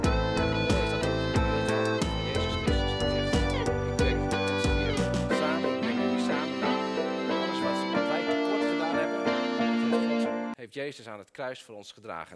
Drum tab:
HH |x-x-x-x-x-xxx-x-|x-x-xxx-x-xxx-x-|----------------|----------------|
SD |----o-------o---|----o-------o-oo|----------------|----------------|
FT |--o-----------oo|--o---o---------|----------------|----------------|
BD |o---o---o---o---|o---o---o---o---|----------------|----------------|